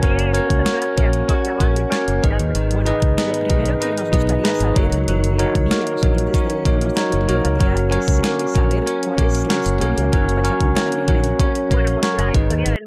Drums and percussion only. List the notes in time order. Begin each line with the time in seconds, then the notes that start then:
0.03 kick, closed hi-hat
0.19 closed hi-hat
0.35 closed hi-hat
0.50 kick, closed hi-hat
0.66 snare, closed hi-hat
0.82 closed hi-hat
0.98 kick, closed hi-hat
1.13 closed hi-hat
1.29 kick, closed hi-hat
1.45 closed hi-hat
1.60 kick, closed hi-hat
1.76 closed hi-hat
1.92 snare, closed hi-hat
2.08 closed hi-hat
2.24 kick, closed hi-hat
2.39 closed hi-hat
2.55 closed hi-hat
2.71 closed hi-hat
2.86 closed hi-hat
3.02 kick, closed hi-hat
3.18 snare, closed hi-hat
3.34 closed hi-hat
3.50 kick, closed hi-hat
3.66 closed hi-hat
3.82 closed hi-hat
3.98 closed hi-hat
4.13 kick, closed hi-hat
4.29 closed hi-hat
4.45 snare, closed hi-hat
4.60 closed hi-hat
4.76 kick, closed hi-hat
4.92 closed hi-hat
5.08 closed hi-hat
5.24 closed hi-hat
5.39 closed hi-hat
5.55 kick, closed hi-hat
5.71 snare, closed hi-hat
5.87 closed hi-hat
6.03 kick, closed hi-hat
6.18 closed hi-hat
6.34 kick, closed hi-hat
6.50 closed hi-hat
6.65 kick, closed hi-hat
6.81 closed hi-hat
6.97 snare, closed hi-hat
7.12 closed hi-hat
7.29 closed hi-hat
7.45 closed hi-hat
7.61 kick, closed hi-hat
7.77 closed hi-hat
7.92 closed hi-hat
8.08 kick, closed hi-hat
8.24 snare, closed hi-hat
8.39 closed hi-hat
8.55 kick, closed hi-hat
8.71 closed hi-hat
8.87 closed hi-hat
9.03 closed hi-hat
9.18 kick, closed hi-hat
9.35 closed hi-hat
9.50 snare, closed hi-hat
9.66 closed hi-hat
9.81 closed hi-hat
9.98 closed hi-hat
10.13 kick, closed hi-hat
10.29 closed hi-hat
10.45 closed hi-hat
10.61 kick, closed hi-hat
10.77 snare, closed hi-hat
10.92 closed hi-hat
11.08 kick, closed hi-hat
11.24 closed hi-hat
11.40 kick, closed hi-hat
11.55 closed hi-hat
11.71 kick, closed hi-hat
11.87 closed hi-hat
12.03 snare, closed hi-hat
12.19 closed hi-hat
12.35 kick, closed hi-hat
12.50 closed hi-hat
12.66 closed hi-hat